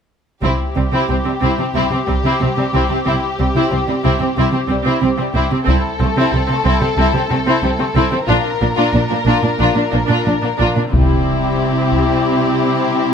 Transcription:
0.42 double bass section C2, cello section C3, viola section C4, violin section E4 G4, taiko
0.75 double bass section C2, cello section C3, violin section G3, viola section C4
0.92 cello section C3, viola section C4, violin section E4
1.09 double bass section C2, cello section C3, viola section C4, violin section C4
1.25 cello section C3, violin section G3, viola section C4
1.41 double bass section C2, cello section C3, viola section C4, violin section E4
1.59 cello section C3, viola section C4, violin section C4
1.74 double bass section C2, cello section C3, viola section C4, violin section E4
1.91 cello section C3, viola section C4, violin section C4
2.07 double bass section C2, cello section C3, violin section G3, viola section C4
2.23 cello section C3, viola section C4, violin section E4
2.40 double bass section C2, cello section C3, viola section C4, violin section C4
2.57 cello section C3, violin section G3, viola section C4
2.73 double bass section C2, cello section C3, viola section C4, violin section E4
2.89 cello section C3, violin section C4, viola section C4
3.06 double bass section C2, cello section C3, viola section C4, violin section E4
3.38 double bass section C2, cello section C3, violin section G3, viola section C4
3.55 cello section C3, viola section C4, violin section E4
3.71 double bass section C2, cello section C3, violin section C4, viola section C4
3.87 cello section C3, violin section G3, viola section C4
4.04 double bass section C2, cello section C3, viola section C4, violin section E4
4.19 cello section C3, viola section C4, violin section C4
4.36 double bass section C2, cello section C3, viola section C4, violin section E4
4.52 cello section C3, viola section C4, violin section C4
4.68 double bass section C2, cello section C3, violin section G3, viola section C4
4.84 cello section C3, viola section C4, violin section E4
5.01 double bass section C2, cello section C3, viola section C4, violin section C4
5.18 cello section C3, violin section G3, viola section C4
5.34 double bass section C2, cello section C3, viola section C4, violin section E4
5.51 cello section C3, viola section C4, violin section C4
5.65 double bass section C2, cello section C3, viola section C4, violin section E4 A4, taiko
5.99 double bass section C2, cello section C3, viola section C4
6.04 violin section A3
6.16 cello section C3, viola section C4, violin section E4
6.31 double bass section C2, cello section C3, viola section C4
6.36 violin section C4
6.48 cello section C3, viola section C4
6.52 violin section A3
6.64 double bass section C2, cello section C3, viola section C4, violin section E4
6.80 cello section C3, viola section C4, violin section C4
6.96 double bass section C2, cello section C3, viola section C4, violin section E4
7.13 cello section C3, viola section C4, violin section C4
7.30 double bass section C2, cello section C3, violin section A3, viola section C4
7.46 cello section C3, viola section C4, violin section E4
7.62 double bass section C2, cello section C3, viola section C4, violin section C4
7.79 cello section C3, violin section A3, viola section C4
7.95 double bass section C2, cello section C3, viola section C4, violin section E4
8.11 cello section C3, violin section C4, viola section C4
8.27 double bass section A#1, cello section A#2, viola section D4, violin section F4 A#4
8.61 double bass section A#1, cello section A#2, violin section A#3, viola section D4
8.76 cello section A#2, viola section D4, violin section F4
8.93 double bass section A#1, cello section A#2, violin section D4, viola section D4
9.10 cello section A#2, violin section A#3, viola section D4
9.26 double bass section A#1, cello section A#2, viola section D4, violin section F4
9.43 cello section A#2, viola section D4, violin section D4
9.59 double bass section A#1, cello section A#2, viola section D4, violin section F4
9.74 cello section A#2, viola section D4, violin section D4
9.91 double bass section A#1, cello section A#2, violin section A#3, viola section D4
10.07 cello section A#2, viola section D4, violin section F4
10.25 double bass section A#1, cello section A#2, viola section D4, violin section D4
10.42 cello section A#2, violin section A#3, viola section D4
10.57 double bass section A#1, cello section A#2, viola section D4, violin section F4
10.75 cello section A#2, viola section D4, violin section D4
10.91 double bass section C2, cello section C3, french horn section G3 E4, viola section C4, violin section E4 G4, taiko, impact
11.92 taiko

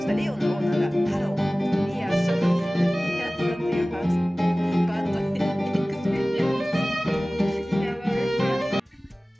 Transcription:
0.06 upright bass D2, steel-string acoustic guitar D3 G#3 D4 F4
0.40 steel-string acoustic guitar D3 G#3 D4 F4
0.60 steel-string acoustic guitar G#3 D4 F4
0.72 steel-string acoustic guitar D3 G#3 D4 F4
0.92 steel-string acoustic guitar G#3 D4 F4
1.05 upright bass G1, steel-string acoustic guitar D3 G3 B3 D4 G4
1.37 upright bass G1, steel-string acoustic guitar D3 G3 B3 D4 G4
1.60 steel-string acoustic guitar B3 D4 G4
1.72 upright bass G#1, steel-string acoustic guitar D3 G3 B3 D4 G4
1.93 steel-string acoustic guitar B3 D4 G4
2.07 upright bass A#1, steel-string acoustic guitar D3 F3 A#3 D4 G4, violin D5
2.29 violin A#4
2.41 steel-string acoustic guitar D3 F3 A#3 D4 G4, violin C5
2.62 steel-string acoustic guitar A#3 D4 G4, violin D5
2.74 steel-string acoustic guitar D3 F3 A#3 D4 G4
2.94 steel-string acoustic guitar A#3 D4 G4, violin D#5
3.05 upright bass D#2, steel-string acoustic guitar D#3 A#3 D#4 F4 A#4
3.38 upright bass D2, steel-string acoustic guitar D#3 A#3 D#4 F4 A#4
3.60 steel-string acoustic guitar D#4 F4 A#4
3.72 upright bass D#2, steel-string acoustic guitar D#3 A#3 D#4 F4 A#4
3.91 steel-string acoustic guitar D#4 F4 A#4
4.03 upright bass F2, steel-string acoustic guitar F3 C4 D#4 G#4
4.37 steel-string acoustic guitar F3 C4 D#4 G#4
4.57 steel-string acoustic guitar C4 D#4 G#4
4.72 steel-string acoustic guitar F3 C4 D#4 G#4
4.92 steel-string acoustic guitar C4 D#4 G#4
5.05 upright bass G2, steel-string acoustic guitar D3 G3 B3 D4 G4
5.39 steel-string acoustic guitar D3 G3 B3 D4 G4
5.59 steel-string acoustic guitar B3 D4 G4
5.73 steel-string acoustic guitar D3 G3 B3 D4 G4
5.92 steel-string acoustic guitar B3 D4 G4
6.04 upright bass C2, steel-string acoustic guitar C3 G3 A#3 D#4 G4
6.09 violin A#4
6.38 upright bass C2, steel-string acoustic guitar C3 G3 A#3 D#4 G4
6.42 violin C5
6.60 violin D5
6.72 upright bass D2, steel-string acoustic guitar C3 G3 A#3 D#4 G4, violin D#5
7.04 upright bass D#2, steel-string acoustic guitar D#3 G3 A#3 D4 G4, violin A#4
7.39 steel-string acoustic guitar D#3 G3 A#3 D4 G4
7.71 steel-string acoustic guitar D#3 G3 A#3 D4 G4
8.05 upright bass C2, steel-string acoustic guitar C3 G3 A#3 D#4 G4, violin A#4
8.38 steel-string acoustic guitar C3 G3 A#3 D#4 G4, violin C5
8.61 violin D5
8.70 steel-string acoustic guitar C3 G3 A#3 D#4 G4, violin D#5

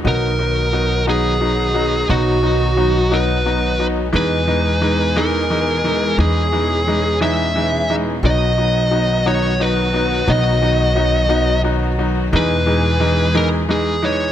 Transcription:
0.03 upright bass B1, string section B2 D#3 F#3 D#4 F#4, grand piano F#3 B3 D#4
0.08 lead electric guitar A#4
0.39 grand piano F#3 B3 D#4
0.73 grand piano F#3 B3 D#4
1.07 grand piano F#3 B3 D#4, lead electric guitar G#4
1.41 grand piano F#3 B3 D#4
1.74 grand piano F#3 B3 D#4
2.09 upright bass B1, grand piano F#3 B3 D#4, lead electric guitar F#4
2.43 grand piano F#3 B3 D#4
2.77 grand piano F#3 B3 D#4
3.11 grand piano F#3 B3 D#4, lead electric guitar B4
3.46 grand piano F#3 B3 D#4
3.80 grand piano F#3 B3 D#4
4.12 upright bass E2, grand piano E3 G#3 D#4, string section E3 G#3 D#4 G#4, lead electric guitar B4
4.47 grand piano E3 G#3 D#4
4.81 grand piano E3 G#3 D#4
5.16 grand piano E3 G#3 D#4, lead electric guitar A#4
5.50 grand piano E3 G#3 D#4
5.84 grand piano E3 G#3 D#4
6.18 upright bass E2, grand piano E3 G#3 D#4, string section C#4, lead electric guitar G#4
6.53 grand piano E3 G#3 D#4
6.87 grand piano E3 G#3 D#4
7.21 grand piano E3 G#3 D#4, lead electric guitar E5
7.56 grand piano E3 G#3 D#4
7.90 grand piano E3 G#3 D#4
8.22 upright bass B1, string section D#3 F#3 D#4 F#4, grand piano F#3 B3 D#4, lead electric guitar D#5
8.58 grand piano F#3 B3 D#4
8.91 grand piano F#3 B3 D#4
9.26 grand piano F#3 B3 D#4, lead electric guitar C#5
9.60 grand piano F#3 B3 D#4, lead electric guitar B4
9.94 grand piano F#3 B3 D#4
10.27 upright bass B1, grand piano F#3 B3 D#4, lead electric guitar D#5
10.62 grand piano F#3 B3 D#4
10.95 grand piano F#3 B3 D#4
11.29 grand piano F#3 B3 D#4
11.64 grand piano F#3 B3 D#4
11.99 grand piano F#3 B3 D#4
12.31 upright bass E2, string section B2 E3 G#3 G#4, grand piano E3 G#3 D#4
12.36 lead electric guitar B4
12.66 grand piano E3 G#3 D#4
13.00 grand piano E3 G#3 D#4
13.34 grand piano E3 G#3 D#4, lead electric guitar A#4
13.68 grand piano E3 G#3 D#4, lead electric guitar G#4
14.02 grand piano E3 G#3 D#4, lead electric guitar C#5

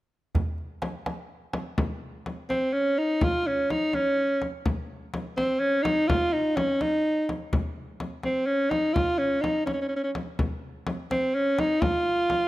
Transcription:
0.35 tombak dum, frame drum
0.58 tombak ka
0.82 tombak tek, frame drum
1.06 tombak tek, frame drum
1.53 tombak tek, frame drum
1.78 frame drum
2.26 frame drum
2.50 alto saxophone C4, frame drum
2.73 alto saxophone C#4
2.98 alto saxophone D#4
3.21 alto saxophone F4, frame drum
3.47 alto saxophone C#4
3.70 alto saxophone D#4, frame drum
3.93 alto saxophone C#4, frame drum
4.42 frame drum
4.66 frame drum
5.14 frame drum
5.37 alto saxophone C4, frame drum
5.60 alto saxophone C#4
5.83 alto saxophone D#4, frame drum
6.08 alto saxophone F4, frame drum
6.33 alto saxophone D#4
6.56 alto saxophone C#4, frame drum
6.81 alto saxophone D#4, frame drum
7.29 frame drum
7.53 frame drum
8.00 frame drum
8.23 alto saxophone C4, frame drum
8.46 alto saxophone C#4
8.70 alto saxophone D#4, frame drum
8.94 alto saxophone F4, frame drum
9.18 alto saxophone C#4
9.41 alto saxophone D#4, frame drum
9.66 alto saxophone C#4, frame drum
9.74 alto saxophone C#4
9.81 alto saxophone C#4
9.89 alto saxophone C#4
9.96 alto saxophone C#4
10.04 alto saxophone C#4
10.15 frame drum
10.39 frame drum
10.87 frame drum
11.11 alto saxophone C4, frame drum
11.35 alto saxophone C#4
11.59 alto saxophone D#4, frame drum
11.81 alto saxophone F4, frame drum
12.30 frame drum

